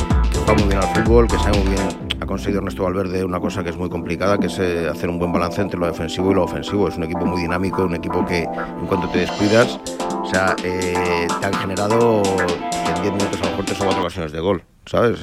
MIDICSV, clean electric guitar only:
0, 0, Header, 1, 2, 480
1, 0, Start_track
1, 0, Tempo, 476190
1, 104, Time_signature, 4, 2, 24, 8
1, 14141, End_track
2, 0, Start_track
2, 0, Title_t, "Clean electric guitar"
2, 0, Program_c, 0, 27
2, 0, Note_on_c, 0, 69, 83
2, 95, Note_on_c, 0, 53, 84
2, 104, Note_off_c, 0, 69, 0
2, 104, Note_on_c, 0, 59, 92
2, 110, Note_on_c, 0, 64, 95
2, 117, Note_on_c, 0, 69, 102
2, 320, Note_off_c, 0, 53, 0
2, 332, Note_off_c, 0, 59, 0
2, 333, Note_on_c, 0, 53, 69
2, 342, Note_off_c, 0, 64, 0
2, 344, Note_on_c, 0, 59, 71
2, 350, Note_off_c, 0, 69, 0
2, 354, Note_on_c, 0, 64, 78
2, 362, Note_on_c, 0, 69, 77
2, 454, Note_off_c, 0, 69, 0
2, 466, Note_on_c, 0, 69, 59
2, 471, Note_off_c, 0, 64, 0
2, 472, Note_off_c, 0, 53, 0
2, 478, Note_off_c, 0, 59, 0
2, 483, Note_on_c, 0, 64, 55
2, 576, Note_on_c, 0, 53, 90
2, 578, Note_off_c, 0, 64, 0
2, 578, Note_off_c, 0, 69, 0
2, 590, Note_on_c, 0, 64, 100
2, 597, Note_on_c, 0, 69, 99
2, 695, Note_off_c, 0, 69, 0
2, 707, Note_on_c, 0, 69, 56
2, 712, Note_off_c, 0, 64, 0
2, 714, Note_off_c, 0, 53, 0
2, 724, Note_on_c, 0, 64, 48
2, 738, Note_on_c, 0, 59, 49
2, 813, Note_off_c, 0, 59, 0
2, 814, Note_on_c, 0, 53, 71
2, 819, Note_off_c, 0, 69, 0
2, 823, Note_off_c, 0, 64, 0
2, 826, Note_on_c, 0, 59, 69
2, 835, Note_on_c, 0, 64, 76
2, 843, Note_on_c, 0, 69, 77
2, 936, Note_off_c, 0, 69, 0
2, 949, Note_on_c, 0, 69, 59
2, 953, Note_off_c, 0, 53, 0
2, 953, Note_off_c, 0, 64, 0
2, 959, Note_off_c, 0, 59, 0
2, 965, Note_on_c, 0, 64, 53
2, 977, Note_on_c, 0, 59, 51
2, 1294, Note_off_c, 0, 59, 0
2, 1294, Note_on_c, 0, 53, 67
2, 1299, Note_off_c, 0, 69, 0
2, 1303, Note_off_c, 0, 64, 0
2, 1306, Note_on_c, 0, 59, 74
2, 1315, Note_on_c, 0, 64, 75
2, 1324, Note_on_c, 0, 69, 74
2, 1417, Note_off_c, 0, 69, 0
2, 1429, Note_on_c, 0, 69, 60
2, 1433, Note_off_c, 0, 53, 0
2, 1433, Note_off_c, 0, 64, 0
2, 1439, Note_off_c, 0, 59, 0
2, 1445, Note_on_c, 0, 64, 54
2, 1458, Note_on_c, 0, 59, 48
2, 1532, Note_off_c, 0, 59, 0
2, 1536, Note_on_c, 0, 53, 86
2, 1539, Note_off_c, 0, 64, 0
2, 1539, Note_off_c, 0, 69, 0
2, 1544, Note_on_c, 0, 59, 97
2, 1551, Note_on_c, 0, 64, 88
2, 1558, Note_on_c, 0, 69, 101
2, 1656, Note_off_c, 0, 69, 0
2, 1668, Note_on_c, 0, 69, 59
2, 1673, Note_off_c, 0, 64, 0
2, 1674, Note_off_c, 0, 53, 0
2, 1678, Note_off_c, 0, 59, 0
2, 1685, Note_on_c, 0, 64, 55
2, 1698, Note_on_c, 0, 59, 52
2, 1774, Note_off_c, 0, 59, 0
2, 1775, Note_on_c, 0, 53, 68
2, 1779, Note_off_c, 0, 69, 0
2, 1784, Note_off_c, 0, 64, 0
2, 1786, Note_on_c, 0, 59, 74
2, 1796, Note_on_c, 0, 64, 73
2, 1804, Note_on_c, 0, 69, 77
2, 2005, Note_off_c, 0, 53, 0
2, 2009, Note_on_c, 0, 55, 76
2, 2023, Note_off_c, 0, 59, 0
2, 2027, Note_on_c, 0, 60, 87
2, 2030, Note_off_c, 0, 64, 0
2, 2034, Note_off_c, 0, 69, 0
2, 2041, Note_on_c, 0, 64, 89
2, 2055, Note_on_c, 0, 69, 93
2, 2963, Note_off_c, 0, 55, 0
2, 2974, Note_off_c, 0, 60, 0
2, 2975, Note_on_c, 0, 55, 62
2, 2987, Note_on_c, 0, 60, 63
2, 2993, Note_off_c, 0, 64, 0
2, 2997, Note_on_c, 0, 64, 66
2, 3001, Note_off_c, 0, 69, 0
2, 3005, Note_on_c, 0, 69, 72
2, 3690, Note_off_c, 0, 69, 0
2, 3695, Note_on_c, 0, 69, 63
2, 3700, Note_off_c, 0, 55, 0
2, 3705, Note_off_c, 0, 60, 0
2, 3706, Note_off_c, 0, 64, 0
2, 3710, Note_on_c, 0, 64, 53
2, 3724, Note_on_c, 0, 60, 51
2, 3929, Note_on_c, 0, 53, 83
2, 3939, Note_off_c, 0, 69, 0
2, 3944, Note_off_c, 0, 60, 0
2, 3947, Note_off_c, 0, 64, 0
2, 3948, Note_on_c, 0, 59, 86
2, 3961, Note_on_c, 0, 64, 87
2, 3975, Note_on_c, 0, 69, 87
2, 4882, Note_off_c, 0, 53, 0
2, 4894, Note_on_c, 0, 53, 69
2, 4902, Note_off_c, 0, 59, 0
2, 4906, Note_on_c, 0, 59, 66
2, 4911, Note_off_c, 0, 69, 0
2, 4912, Note_off_c, 0, 64, 0
2, 4916, Note_on_c, 0, 64, 69
2, 4924, Note_on_c, 0, 69, 72
2, 5603, Note_off_c, 0, 69, 0
2, 5615, Note_on_c, 0, 69, 64
2, 5619, Note_off_c, 0, 53, 0
2, 5627, Note_off_c, 0, 64, 0
2, 5631, Note_on_c, 0, 64, 58
2, 5640, Note_off_c, 0, 59, 0
2, 5644, Note_on_c, 0, 59, 52
2, 5837, Note_off_c, 0, 59, 0
2, 5849, Note_on_c, 0, 59, 87
2, 5859, Note_off_c, 0, 69, 0
2, 5867, Note_off_c, 0, 64, 0
2, 5874, Note_on_c, 0, 62, 90
2, 5895, Note_on_c, 0, 67, 92
2, 6810, Note_off_c, 0, 59, 0
2, 6814, Note_on_c, 0, 59, 66
2, 6827, Note_off_c, 0, 62, 0
2, 6831, Note_on_c, 0, 62, 68
2, 6833, Note_off_c, 0, 67, 0
2, 6845, Note_on_c, 0, 67, 68
2, 7533, Note_off_c, 0, 67, 0
2, 7537, Note_on_c, 0, 69, 60
2, 7549, Note_off_c, 0, 62, 0
2, 7553, Note_on_c, 0, 64, 57
2, 7562, Note_off_c, 0, 59, 0
2, 7566, Note_on_c, 0, 59, 49
2, 7771, Note_on_c, 0, 53, 82
2, 7777, Note_off_c, 0, 59, 0
2, 7781, Note_off_c, 0, 69, 0
2, 7788, Note_off_c, 0, 64, 0
2, 7789, Note_on_c, 0, 59, 84
2, 7803, Note_on_c, 0, 64, 90
2, 7817, Note_on_c, 0, 69, 99
2, 8732, Note_off_c, 0, 53, 0
2, 8735, Note_off_c, 0, 59, 0
2, 8736, Note_on_c, 0, 53, 68
2, 8748, Note_on_c, 0, 59, 73
2, 8753, Note_off_c, 0, 64, 0
2, 8757, Note_on_c, 0, 64, 71
2, 8762, Note_off_c, 0, 69, 0
2, 8766, Note_on_c, 0, 69, 73
2, 9453, Note_off_c, 0, 69, 0
2, 9457, Note_on_c, 0, 69, 61
2, 9466, Note_off_c, 0, 59, 0
2, 9469, Note_off_c, 0, 64, 0
2, 9473, Note_on_c, 0, 64, 55
2, 9486, Note_on_c, 0, 59, 51
2, 9503, Note_off_c, 0, 53, 0
2, 9698, Note_on_c, 0, 55, 92
2, 9701, Note_off_c, 0, 69, 0
2, 9702, Note_off_c, 0, 64, 0
2, 9703, Note_off_c, 0, 59, 0
2, 9707, Note_on_c, 0, 60, 89
2, 9714, Note_on_c, 0, 64, 88
2, 9720, Note_on_c, 0, 69, 94
2, 9818, Note_off_c, 0, 69, 0
2, 9830, Note_on_c, 0, 69, 56
2, 9835, Note_off_c, 0, 55, 0
2, 9835, Note_off_c, 0, 64, 0
2, 9840, Note_off_c, 0, 60, 0
2, 9847, Note_on_c, 0, 64, 57
2, 9860, Note_on_c, 0, 60, 51
2, 10176, Note_off_c, 0, 60, 0
2, 10179, Note_on_c, 0, 55, 81
2, 10180, Note_off_c, 0, 69, 0
2, 10182, Note_off_c, 0, 64, 0
2, 10188, Note_on_c, 0, 60, 90
2, 10194, Note_on_c, 0, 64, 95
2, 10200, Note_on_c, 0, 69, 90
2, 10404, Note_off_c, 0, 55, 0
2, 10415, Note_off_c, 0, 60, 0
2, 10416, Note_on_c, 0, 55, 65
2, 10425, Note_off_c, 0, 64, 0
2, 10427, Note_on_c, 0, 60, 68
2, 10432, Note_off_c, 0, 69, 0
2, 10437, Note_on_c, 0, 64, 74
2, 10445, Note_on_c, 0, 69, 77
2, 10537, Note_off_c, 0, 69, 0
2, 10549, Note_on_c, 0, 69, 60
2, 10554, Note_off_c, 0, 55, 0
2, 10554, Note_off_c, 0, 64, 0
2, 10560, Note_off_c, 0, 60, 0
2, 10566, Note_on_c, 0, 64, 55
2, 10579, Note_on_c, 0, 60, 49
2, 10777, Note_off_c, 0, 69, 0
2, 10789, Note_on_c, 0, 69, 62
2, 10794, Note_off_c, 0, 64, 0
2, 10806, Note_off_c, 0, 60, 0
2, 10807, Note_on_c, 0, 64, 60
2, 10818, Note_on_c, 0, 60, 47
2, 10895, Note_off_c, 0, 60, 0
2, 10895, Note_on_c, 0, 55, 63
2, 10900, Note_off_c, 0, 69, 0
2, 10905, Note_off_c, 0, 64, 0
2, 10907, Note_on_c, 0, 60, 71
2, 10917, Note_on_c, 0, 64, 70
2, 10925, Note_on_c, 0, 69, 72
2, 11125, Note_off_c, 0, 55, 0
2, 11133, Note_off_c, 0, 60, 0
2, 11137, Note_on_c, 0, 55, 83
2, 11140, Note_off_c, 0, 64, 0
2, 11145, Note_off_c, 0, 69, 0
2, 11145, Note_on_c, 0, 60, 94
2, 11152, Note_on_c, 0, 64, 91
2, 11158, Note_on_c, 0, 69, 102
2, 11363, Note_off_c, 0, 55, 0
2, 11374, Note_off_c, 0, 60, 0
2, 11375, Note_on_c, 0, 55, 74
2, 11383, Note_off_c, 0, 64, 0
2, 11386, Note_on_c, 0, 60, 72
2, 11391, Note_off_c, 0, 69, 0
2, 11396, Note_on_c, 0, 64, 81
2, 11404, Note_on_c, 0, 69, 84
2, 11497, Note_off_c, 0, 69, 0
2, 11509, Note_on_c, 0, 69, 58
2, 11513, Note_off_c, 0, 55, 0
2, 11514, Note_off_c, 0, 64, 0
2, 11519, Note_off_c, 0, 60, 0
2, 11526, Note_on_c, 0, 64, 53
2, 11540, Note_on_c, 0, 60, 51
2, 11617, Note_on_c, 0, 53, 90
2, 11619, Note_off_c, 0, 64, 0
2, 11620, Note_off_c, 0, 60, 0
2, 11620, Note_off_c, 0, 69, 0
2, 11624, Note_on_c, 0, 59, 90
2, 11631, Note_on_c, 0, 64, 92
2, 11637, Note_on_c, 0, 69, 95
2, 11734, Note_off_c, 0, 69, 0
2, 11747, Note_on_c, 0, 69, 61
2, 11751, Note_off_c, 0, 64, 0
2, 11755, Note_off_c, 0, 53, 0
2, 11758, Note_off_c, 0, 59, 0
2, 11763, Note_on_c, 0, 64, 56
2, 11776, Note_on_c, 0, 59, 54
2, 12091, Note_off_c, 0, 59, 0
2, 12095, Note_on_c, 0, 53, 88
2, 12098, Note_off_c, 0, 64, 0
2, 12098, Note_off_c, 0, 69, 0
2, 12103, Note_on_c, 0, 59, 91
2, 12110, Note_on_c, 0, 64, 99
2, 12116, Note_on_c, 0, 69, 105
2, 12321, Note_off_c, 0, 53, 0
2, 12332, Note_off_c, 0, 59, 0
2, 12333, Note_on_c, 0, 53, 72
2, 12342, Note_off_c, 0, 64, 0
2, 12345, Note_on_c, 0, 59, 69
2, 12350, Note_off_c, 0, 69, 0
2, 12354, Note_on_c, 0, 64, 78
2, 12363, Note_on_c, 0, 69, 75
2, 12456, Note_off_c, 0, 69, 0
2, 12468, Note_on_c, 0, 69, 66
2, 12472, Note_off_c, 0, 64, 0
2, 12473, Note_off_c, 0, 53, 0
2, 12478, Note_off_c, 0, 59, 0
2, 12484, Note_on_c, 0, 64, 57
2, 12497, Note_on_c, 0, 59, 49
2, 12696, Note_off_c, 0, 69, 0
2, 12708, Note_on_c, 0, 69, 62
2, 12713, Note_off_c, 0, 64, 0
2, 12725, Note_on_c, 0, 64, 57
2, 12728, Note_off_c, 0, 59, 0
2, 12738, Note_on_c, 0, 59, 50
2, 12813, Note_on_c, 0, 53, 70
2, 12814, Note_off_c, 0, 59, 0
2, 12819, Note_off_c, 0, 69, 0
2, 12822, Note_off_c, 0, 64, 0
2, 12826, Note_on_c, 0, 59, 69
2, 12834, Note_on_c, 0, 64, 77
2, 12843, Note_on_c, 0, 69, 73
2, 13043, Note_off_c, 0, 53, 0
2, 13051, Note_off_c, 0, 59, 0
2, 13055, Note_on_c, 0, 53, 87
2, 13058, Note_off_c, 0, 64, 0
2, 13063, Note_on_c, 0, 59, 89
2, 13064, Note_off_c, 0, 69, 0
2, 13070, Note_on_c, 0, 64, 94
2, 13076, Note_on_c, 0, 69, 96
2, 13282, Note_off_c, 0, 53, 0
2, 13294, Note_off_c, 0, 59, 0
2, 13294, Note_on_c, 0, 53, 74
2, 13303, Note_off_c, 0, 64, 0
2, 13306, Note_on_c, 0, 59, 69
2, 13310, Note_off_c, 0, 69, 0
2, 13315, Note_on_c, 0, 64, 77
2, 13324, Note_on_c, 0, 69, 82
2, 13415, Note_off_c, 0, 69, 0
2, 13427, Note_on_c, 0, 69, 63
2, 13431, Note_off_c, 0, 64, 0
2, 13433, Note_off_c, 0, 53, 0
2, 13439, Note_off_c, 0, 59, 0
2, 13443, Note_on_c, 0, 64, 56
2, 13456, Note_on_c, 0, 59, 50
2, 13523, Note_off_c, 0, 59, 0
2, 13535, Note_on_c, 0, 59, 88
2, 13539, Note_off_c, 0, 69, 0
2, 13543, Note_off_c, 0, 64, 0
2, 13547, Note_on_c, 0, 62, 98
2, 13557, Note_on_c, 0, 67, 99
2, 13656, Note_off_c, 0, 67, 0
2, 13668, Note_on_c, 0, 67, 63
2, 13674, Note_off_c, 0, 59, 0
2, 13680, Note_off_c, 0, 62, 0
2, 13699, Note_on_c, 0, 62, 53
2, 14015, Note_off_c, 0, 62, 0
2, 14015, Note_on_c, 0, 59, 86
2, 14019, Note_off_c, 0, 67, 0
2, 14027, Note_on_c, 0, 62, 90
2, 14036, Note_on_c, 0, 67, 95
2, 14141, Note_off_c, 0, 59, 0
2, 14141, Note_off_c, 0, 62, 0
2, 14141, Note_off_c, 0, 67, 0
2, 14141, End_track
0, 0, End_of_file